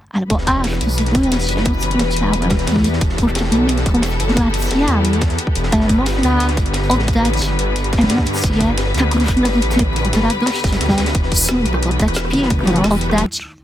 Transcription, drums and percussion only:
0.30 kick, closed hi-hat
0.38 snare
0.47 kick, closed hi-hat
0.64 snare, closed hi-hat
0.73 snare
0.81 closed hi-hat
0.98 closed hi-hat
1.06 snare, closed hi-hat
1.15 kick, closed hi-hat
1.23 closed hi-hat
1.32 snare, closed hi-hat
1.41 closed hi-hat
1.49 closed hi-hat
1.57 snare
1.65 kick, closed hi-hat
1.83 closed hi-hat
1.91 closed hi-hat
1.99 snare, closed hi-hat
2.16 closed hi-hat
2.33 closed hi-hat
2.42 closed hi-hat
2.50 kick, snare, closed hi-hat
2.59 snare, closed hi-hat
2.67 snare, closed hi-hat
2.76 kick, snare
2.84 closed hi-hat
2.93 snare
3.01 kick, closed hi-hat
3.09 snare
3.18 kick, closed hi-hat
3.35 snare, closed hi-hat
3.43 snare
3.52 closed hi-hat
3.69 closed hi-hat
3.77 snare, closed hi-hat
3.86 kick, closed hi-hat
3.95 closed hi-hat
4.02 snare, closed hi-hat
4.11 closed hi-hat
4.19 closed hi-hat
4.28 snare
4.37 kick, closed hi-hat
4.54 closed hi-hat
4.62 closed hi-hat
4.71 snare, closed hi-hat
4.87 closed hi-hat
5.05 closed hi-hat
5.13 closed hi-hat
5.21 kick, snare, closed hi-hat
5.30 snare, closed hi-hat
5.39 closed hi-hat
5.47 kick
5.55 closed hi-hat
5.63 snare
5.72 kick, closed hi-hat
5.81 snare
5.89 kick, closed hi-hat
6.06 snare, closed hi-hat
6.15 snare
6.23 closed hi-hat
6.40 closed hi-hat
6.48 snare, closed hi-hat
6.57 kick, closed hi-hat
6.66 closed hi-hat
6.74 snare, closed hi-hat
6.83 closed hi-hat
6.91 closed hi-hat
6.99 snare
7.08 kick, closed hi-hat
7.25 closed hi-hat
7.33 closed hi-hat
7.42 snare, closed hi-hat
7.59 closed hi-hat
7.76 closed hi-hat
7.84 closed hi-hat
7.93 kick, snare, closed hi-hat
8.01 snare, closed hi-hat
8.09 snare, closed hi-hat
8.18 kick, snare
8.26 closed hi-hat
8.35 snare
8.44 kick, closed hi-hat
8.52 snare
8.61 kick, closed hi-hat
8.78 snare, closed hi-hat
8.86 snare
8.94 closed hi-hat
9.11 closed hi-hat
9.20 snare, closed hi-hat
9.28 kick, closed hi-hat
9.37 closed hi-hat
9.45 snare, closed hi-hat
9.54 closed hi-hat
9.62 closed hi-hat
9.71 snare
9.79 kick, closed hi-hat
9.96 closed hi-hat
10.05 closed hi-hat
10.13 snare, closed hi-hat
10.30 closed hi-hat
10.46 snare, closed hi-hat
10.56 closed hi-hat
10.64 kick, snare, closed hi-hat
10.72 snare, closed hi-hat
10.81 snare, closed hi-hat
10.89 kick, snare, closed hi-hat
10.98 snare, closed hi-hat
11.06 snare, closed hi-hat
11.15 kick, closed hi-hat
11.23 snare
11.32 kick, closed hi-hat
11.48 snare, closed hi-hat
11.57 snare
11.65 closed hi-hat
11.74 cross-stick
11.82 closed hi-hat
11.91 closed hi-hat
11.99 kick, closed hi-hat
12.08 cross-stick, closed hi-hat
12.16 snare, closed hi-hat
12.25 cross-stick, closed hi-hat
12.33 closed hi-hat
12.43 snare
12.50 kick, closed hi-hat
12.67 closed hi-hat
12.76 closed hi-hat
12.84 snare, closed hi-hat
13.01 closed hi-hat
13.10 cross-stick
13.17 closed hi-hat

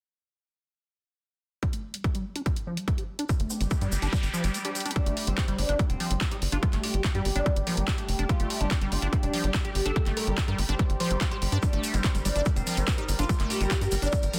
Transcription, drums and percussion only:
1.63 kick, closed hi-hat
1.73 closed hi-hat
1.94 closed hi-hat
2.04 kick, closed hi-hat
2.15 closed hi-hat
2.36 closed hi-hat
2.46 kick, closed hi-hat
2.56 closed hi-hat
2.77 closed hi-hat
2.88 kick, closed hi-hat
2.98 closed hi-hat
3.19 closed hi-hat
3.29 kick, closed hi-hat, shaker
3.40 closed hi-hat
3.50 shaker
3.61 closed hi-hat, shaker
3.71 kick, closed hi-hat, shaker
3.81 closed hi-hat, shaker
3.92 shaker
4.02 closed hi-hat, shaker
4.13 kick, closed hi-hat, shaker
4.23 closed hi-hat, shaker
4.34 shaker
4.44 closed hi-hat, shaker
4.54 closed hi-hat, shaker
4.65 closed hi-hat
4.75 closed hi-hat, shaker
4.80 closed hi-hat
4.86 closed hi-hat, shaker
4.91 closed hi-hat
4.96 kick, closed hi-hat
5.06 closed hi-hat
5.17 open hi-hat
5.27 closed hi-hat
5.38 kick, clap, closed hi-hat
5.48 closed hi-hat
5.58 open hi-hat
5.69 closed hi-hat
5.79 kick, closed hi-hat
5.90 closed hi-hat
6.00 open hi-hat
6.11 closed hi-hat
6.21 kick, clap, closed hi-hat
6.31 closed hi-hat
6.42 open hi-hat
6.52 closed hi-hat
6.63 kick, closed hi-hat
6.73 clap, closed hi-hat
6.83 open hi-hat
6.94 closed hi-hat
7.04 kick, clap, closed hi-hat
7.15 closed hi-hat
7.25 open hi-hat
7.36 closed hi-hat
7.46 kick, closed hi-hat
7.56 closed hi-hat
7.67 open hi-hat
7.77 closed hi-hat
7.88 kick, clap, closed hi-hat
7.98 closed hi-hat
8.09 open hi-hat
8.19 closed hi-hat
8.29 kick, closed hi-hat
8.40 closed hi-hat
8.50 open hi-hat
8.61 closed hi-hat
8.71 kick, clap, closed hi-hat
8.81 closed hi-hat
8.92 open hi-hat
9.02 closed hi-hat
9.13 kick, closed hi-hat
9.23 closed hi-hat
9.33 open hi-hat
9.44 closed hi-hat
9.54 kick, clap, closed hi-hat
9.65 closed hi-hat
9.75 open hi-hat
9.86 closed hi-hat
9.96 kick, closed hi-hat
10.06 clap, closed hi-hat
10.17 open hi-hat
10.27 closed hi-hat
10.38 kick, clap, closed hi-hat
10.48 closed hi-hat
10.58 open hi-hat
10.69 closed hi-hat
10.79 kick, closed hi-hat
10.90 closed hi-hat
11.00 open hi-hat
11.11 closed hi-hat
11.21 kick, clap, closed hi-hat
11.31 closed hi-hat
11.42 open hi-hat
11.52 closed hi-hat
11.62 kick, closed hi-hat, shaker
11.73 closed hi-hat
11.83 open hi-hat, shaker
11.94 closed hi-hat, shaker
12.04 kick, clap, closed hi-hat, shaker
12.15 closed hi-hat, shaker
12.25 open hi-hat, shaker
12.35 closed hi-hat, shaker
12.45 kick, closed hi-hat, shaker
12.56 closed hi-hat, shaker
12.67 open hi-hat, shaker
12.77 closed hi-hat, shaker
12.88 kick, clap, closed hi-hat, shaker
12.98 closed hi-hat
13.08 open hi-hat, shaker
13.19 closed hi-hat, shaker
13.29 kick, closed hi-hat, shaker
13.40 clap, closed hi-hat
13.50 open hi-hat, shaker
13.61 closed hi-hat, shaker
13.71 kick, clap, closed hi-hat, shaker
13.81 closed hi-hat, shaker
13.91 open hi-hat, shaker
14.02 closed hi-hat, shaker
14.12 kick, closed hi-hat, shaker
14.23 closed hi-hat, shaker
14.33 open hi-hat, shaker

